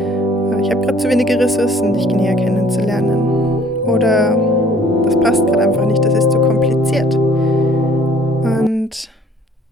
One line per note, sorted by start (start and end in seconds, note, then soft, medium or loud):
0.00 1.92 G2 soft
0.00 0.90 G3 soft
0.00 0.89 B3 soft
0.00 0.90 G4 soft
0.90 1.92 G3 soft
0.90 2.84 B3 soft
0.90 2.35 D4 soft
1.90 2.88 B2 soft
1.90 2.87 F#3 soft
2.87 3.56 C3 soft
2.87 3.55 E3 soft
2.87 3.55 B3 soft
2.87 3.60 G4 soft
3.59 3.85 B4 soft
3.83 4.79 A2 soft
3.83 4.79 E3 soft
3.83 4.73 B3 soft
3.83 4.78 C5 soft
4.76 5.74 G2 soft
4.76 5.72 F3 soft
4.76 5.75 B3 soft
4.76 5.49 E4 medium
5.48 5.72 D5 soft
5.72 8.55 C3 soft
5.72 6.66 E3 soft
5.72 6.68 C4 soft
5.72 6.68 C5 medium
6.67 8.52 E3 soft
6.67 8.52 C4 soft
6.67 8.08 G4 soft
8.56 8.67 D3 soft
8.56 8.67 A3 soft
8.56 8.67 B3 soft
8.56 8.67 F#4 medium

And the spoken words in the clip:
Äh, ich habe gerade zu wenige Ressourcen, dich näher kennenzulernen. Oder das passt gerade einfach nicht, das ist zu kompliziert. Und